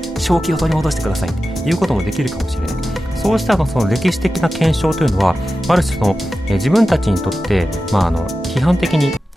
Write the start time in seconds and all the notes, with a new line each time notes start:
0.03 E4, open hi-hat, cabasa
0.16 G1 A4, kick, open hi-hat, cabasa
0.31 E3, high conga, cabasa
0.44 E4, cabasa
0.59 A1 A3, open hi-hat, low conga, cabasa
0.72 C4, kick, cross-stick, open hi-hat, cabasa
0.87 E4, cabasa
1.00 C4, muted conga, cabasa
1.15 A3, open hi-hat, cabasa
1.28 A1 A3, kick, open hi-hat, cabasa
1.43 E3, muted conga, cabasa, claves
1.56 C4, high conga, low conga, cabasa
1.71 E3, open hi-hat, low conga, cabasa
1.84 kick, cross-stick, open hi-hat, cabasa
1.99 E4, cabasa, claves
2.12 C4, high conga, cabasa
2.27 E4, open hi-hat, cabasa
2.40 D2 A4, kick, open hi-hat, cabasa
2.55 E3, cabasa
2.68 E1 E4, cabasa
2.83 A3, open hi-hat, muted conga, high conga, cabasa
2.96 C4, kick, cross-stick, open hi-hat, cabasa
3.11 E4, high conga, cabasa
3.24 A1 C4, muted conga, high conga, cabasa
3.39 A3, open hi-hat, cabasa
3.52 C2 A3, kick, open hi-hat, cabasa
3.67 E3, muted conga, cabasa
3.80 C4, high conga, cabasa
3.96 E3, open hi-hat, low conga, cabasa
4.08 C4, kick, cross-stick, open hi-hat, cabasa
4.23 E4, cabasa
4.36 C4, high conga, cabasa
4.51 E4, open hi-hat, cabasa
4.64 A1 A4, kick, open hi-hat, cabasa
4.80 E3, high conga, cabasa
4.92 E4, cabasa
5.08 C2 A3, open hi-hat, low conga, cabasa
5.20 C4, kick, cross-stick, open hi-hat, cabasa
5.36 E4, cabasa
5.48 C4, muted conga, cabasa
5.64 A3, open hi-hat, cabasa
5.76 C2 A3, kick, open hi-hat, cabasa
5.92 E3, muted conga, cabasa, claves
6.04 C4, high conga, low conga, cabasa
6.20 E3, open hi-hat, low conga, cabasa
6.32 kick, cross-stick, open hi-hat, cabasa
6.47 E4, cabasa, claves
6.60 C4, high conga, cabasa
6.76 E4, open hi-hat, cabasa
6.88 A4, kick, open hi-hat, cabasa
7.04 E3, cabasa
7.16 D4, cabasa
7.32 E4, open hi-hat, muted conga, high conga, cabasa
7.44 G1 E3, kick, cross-stick, open hi-hat, cabasa
7.60 E4, high conga, cabasa
7.73 E2 A4, muted conga, high conga, cabasa
7.88 A4, open hi-hat, cabasa
8.01 A1 A3, kick, open hi-hat, cabasa
8.16 E3, muted conga, cabasa
8.29 C4, high conga, cabasa
8.44 E3, open hi-hat, low conga, cabasa
8.57 kick, cross-stick, open hi-hat, cabasa
8.72 E4, cabasa
8.85 C4 A4, high conga, cabasa
9.00 E4, open hi-hat, cabasa
9.13 G1 A4, kick, open hi-hat, cabasa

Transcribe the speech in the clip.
正気を取り戻してくださいっていうこともできるかもしれない。そうしたのその歴史的な検証というのは、ある種その、え自分たちにとって、まああの、批判的に、